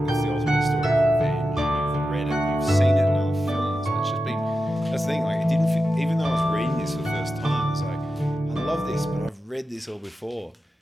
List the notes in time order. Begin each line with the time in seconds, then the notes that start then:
Already playing: D2 D3 A#4 A#5
0.08 A#2 G5 G6
0.46 D3 F#5 F#6
0.83 A#2 E5 E6
1.20 D3
1.57 D2 D5 D6
1.94 D3
2.28 A3 F#4 F#5 F#6
2.67 G2 E5 E6
3.07 D3
3.47 B3 G4 D5 D6
3.86 A2 C#5 C#6
4.27 A3
4.66 E3
5.04 A3
5.44 E3
5.84 A3
6.24 D2 D5 D6
6.65 D3
7.04 A2 F#5 F#6
7.44 D3 D5 D6
7.81 A2
8.20 D3
8.55 B1 D5 D6
8.92 D3